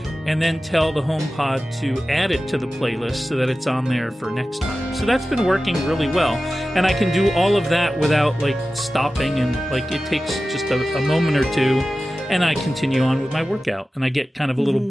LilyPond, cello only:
\new Staff \with { instrumentName = "Cello" } { \time 6/8 \key f \minor \tempo 4. = 53 g,4 aes,8 bes,4. | c2 r4 | c'4 c'8 ees'4. | f'4 r2 |
ees'4 ees'8 g'4. | aes'4 r2 | }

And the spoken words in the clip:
and then tell the HomePod to add it to the playlist so that it's on there for next time. So that's been working really well. And I can do all of that without like stopping and like it takes just a, a moment or two and I continue on with my workout and I get kind of a little mm-hmm.